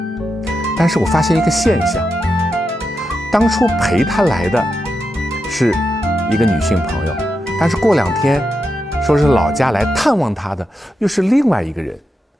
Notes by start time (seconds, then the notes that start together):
Already playing: A2 A3 C4 D4 F4 G4 G5 G6
0.17 A1 G4 A4 C#5
0.47 D2 D3 B4 B5 B6
0.64 C5 C6
0.75 D2 D4 E4 F4 B4 B5 B6
0.94 B4
1.05 D2 A3 A4 A5 A6 B6
1.34 C2 D4 E4 F4 F5 F6
1.64 F2 F3 G4 G5 G6
1.80 F4 F5 F6
1.92 F2 C4 E4 F4 A4 E5 E6
2.08 F4 F5 F6
2.20 F2 C3 A4 A5 B6
2.28 A6
2.39 G4
2.51 C4 F4 A4 F5 F6
2.67 E4 E5 E6
2.79 D2 D3 B4 B5 B6
2.97 C5 C6 C7
3.09 D2 D4 F4 A4 B4 D6 B6
3.14 B5
3.38 D2 A3 A4 A5 A6
3.63 G6
3.67 F2 D4 F4 A4 F5 G6
3.73 F6
3.96 G1 G3 G4 G5 G6
4.14 A4 A5 A6
4.26 G1 G4 A4 B4 B5 B6
4.42 G4 G5
4.54 G1 A4 A5 A6
4.58 D3
4.71 G4 G5
4.84 B1 G4 A4 B4 B5 B6
5.01 C5 C7
5.14 D2 D3 B4 B5 B6
5.31 C5 C6 C7
5.43 D2 D4 E4 F4 B4 B5 B6
5.72 D2 A3 A4 A5 A6
6.02 F2 D4 E4 F4 F5 F6
6.18 F4
6.30 E2 E3 G4 G5 G6
6.46 F4 F5
6.59 E2 B3 E4 G4 E5 E6
6.76 F4 F5 F6
6.88 E2 B2 G4 G5 A6
6.93 G6
7.06 F4
7.18 G2 B3 E4 G4 E5 E6
7.46 G2 G3 B4 B5 B6
7.63 C5 C6
7.76 G2 G4 A4 B4 B5 B6
7.92 B4
8.05 G2 D3 A4 A5 B6
8.11 A6
8.22 G4
8.34 B2 F4 G4 A4 B4 G5 F6
8.39 F5
8.51 F4
8.63 D2 D3 G4 G5 G6
8.92 D2 D4 F4 A4 F5 F6
9.08 E4 E5 E6
9.22 D2 A3 F4 F5 F6
9.51 F2 D4 F4 A4
9.80 D2 A2 D3 A3 F4 D5 F5 F6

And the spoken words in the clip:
但是我发现一个现象，当初陪他来的是一个女性朋友，但是过两天。说是老家来探望他的，又是另外一个人，